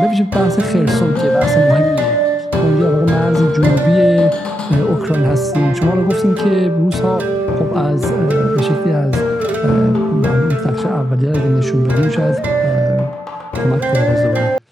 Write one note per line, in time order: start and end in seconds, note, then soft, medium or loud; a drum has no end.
0.07 riq soft
0.32 0.59 G3 medium
0.32 0.62 G4 medium
0.32 riq medium
0.32 frame drum medium
0.32 darbuka dum medium
0.60 0.87 A3 medium
0.60 0.88 A4 medium
0.87 1.44 A#3 medium
0.87 1.18 A#4 medium
0.87 riq medium
0.87 frame drum medium
0.87 darbuka dum loud
1.15 1.45 C5 medium
1.15 riq soft
1.15 darbuka tek medium
1.15 frame drum medium
1.30 riq soft
1.41 1.96 D4 medium
1.41 1.72 D5 loud
1.41 riq medium
1.41 darbuka dum medium
1.41 frame drum medium
1.56 riq soft
1.56 darbuka ka soft
1.71 2.00 D#5 loud
1.84 riq soft
1.84 darbuka ka soft
1.97 2.36 D4 medium
1.97 2.39 D5 medium
1.97 riq soft
1.97 darbuka tek medium
1.97 frame drum medium
2.25 riq soft
2.52 3.08 G3 medium
2.52 2.83 G4 medium
2.52 riq medium
2.52 darbuka dum medium
2.52 frame drum medium
2.80 3.10 A4 medium
2.80 riq soft
2.80 darbuka ka soft
3.07 3.64 A#3 medium
3.07 3.64 A#4 medium
3.07 riq medium
3.07 darbuka dum loud
3.07 frame drum medium
3.22 riq soft
3.22 darbuka ka soft
3.35 riq soft
3.35 darbuka tek medium
3.35 frame drum medium
3.49 riq soft
3.49 darbuka ka soft
3.63 3.76 D4 medium
3.63 3.71 D5 medium
3.63 riq medium
3.63 frame drum medium
3.63 darbuka dum medium
3.70 3.79 C5 medium
3.77 4.41 D4 medium
3.77 4.46 D5 medium
3.77 darbuka ka soft
4.04 riq soft
4.04 darbuka ka soft
4.18 riq soft
4.18 darbuka tek soft
4.18 frame drum medium
4.32 riq medium
4.32 darbuka ka medium
4.45 riq medium
4.45 darbuka tek medium
4.59 riq medium
4.59 darbuka ka medium
4.73 5.06 A3 medium
4.73 5.01 A4 medium
4.73 frame drum medium
4.73 darbuka dum medium
4.99 5.09 G4 medium
4.99 darbuka ka soft
5.07 5.13 A3 soft
5.07 5.15 A4 medium
5.13 5.56 G3 medium
5.13 5.54 G4 medium
5.28 frame drum medium
5.28 darbuka dum medium
5.43 darbuka ka soft
5.55 5.83 F3 medium
5.55 5.83 F4 medium
5.55 darbuka tek medium
5.55 frame drum medium
5.81 6.10 G3 medium
5.81 6.11 G4 medium
5.81 frame drum medium
5.81 darbuka dum medium
5.97 darbuka ka soft
6.09 6.36 A3 medium
6.09 6.38 A4 medium
6.36 6.75 G3 medium
6.36 6.78 G4 medium
6.36 darbuka tek medium
6.36 frame drum medium
6.92 7.20 A3 medium
6.92 7.20 A4 medium
6.92 frame drum medium
6.92 darbuka dum medium
7.19 8.01 G3 medium
7.19 7.75 G4 medium
7.19 darbuka ka soft
7.48 frame drum medium
7.48 darbuka dum medium
7.62 darbuka ka soft
7.74 8.03 F4 medium
7.74 frame drum medium
8.01 8.28 G3 medium
8.01 8.31 G4 medium
8.01 frame drum medium
8.01 darbuka dum medium
8.17 darbuka ka soft
8.29 8.58 A3 medium
8.29 8.58 A4 medium
8.56 8.97 G3 medium
8.56 8.99 G4 medium
8.56 darbuka tek medium
8.56 frame drum medium
9.11 9.41 A#3 medium
9.11 9.42 A#4 loud
9.11 frame drum medium
9.11 darbuka dum medium
9.40 9.44 A3 medium
9.40 9.50 A4 medium
9.40 darbuka ka soft
9.44 9.48 G3 medium
9.44 9.55 G4 medium
9.49 9.53 A3 medium
9.54 10.23 A3 medium
9.54 9.96 A4 medium
9.67 darbuka dum medium
9.67 frame drum medium
9.81 darbuka ka soft
9.95 10.24 G4 medium
9.95 darbuka tek medium
9.95 frame drum medium
10.22 10.50 A#3 medium
10.22 10.53 A#4 medium
10.22 darbuka dum medium
10.22 frame drum medium
10.37 darbuka ka soft
10.50 11.02 A3 medium
10.50 11.07 A4 medium
10.78 darbuka tek medium
10.78 frame drum medium
11.33 11.89 A3 medium
11.33 darbuka dum medium
11.33 frame drum medium
11.38 11.65 A4 medium
11.61 11.91 G4 medium
11.61 darbuka ka soft
11.89 11.96 A#3 medium
11.89 12.18 A#4 medium
11.89 darbuka dum medium
11.89 frame drum medium
11.96 12.03 A3 medium
12.03 12.45 A#3 medium
12.03 darbuka ka soft
12.16 12.39 C5 medium
12.16 darbuka tek medium
12.16 frame drum medium
12.30 darbuka ka soft
12.38 12.45 D#5 medium
12.43 12.95 D4 medium
12.43 12.99 D5 medium
12.43 frame drum medium
12.43 darbuka dum medium
12.57 darbuka ka soft
12.85 darbuka ka soft
12.99 darbuka tek soft
12.99 frame drum medium
13.13 darbuka ka medium
13.27 darbuka tek medium
13.40 darbuka ka medium
13.53 13.83 A#3 medium
13.53 13.81 A#4 medium
13.53 frame drum medium
13.53 darbuka dum medium
13.80 13.94 C4 medium
13.80 13.94 C5 medium
13.80 darbuka ka soft
13.93 14.35 D4 medium
13.93 14.34 D5 medium
14.08 darbuka dum medium
14.08 frame drum medium
14.22 darbuka ka soft
14.33 14.58 C4 medium
14.33 14.58 C5 medium
14.33 darbuka tek medium
14.33 frame drum medium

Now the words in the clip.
ببینید بحث خرسون که بحث مهمیه. ما اینجا در واقع مرز جنوبی اوکراین هستیم. شما رو گفتین که روس ها خب از به شکلی از نقشه اولیه اگه نشون بدیم شاید کمک کنه باز دوباره.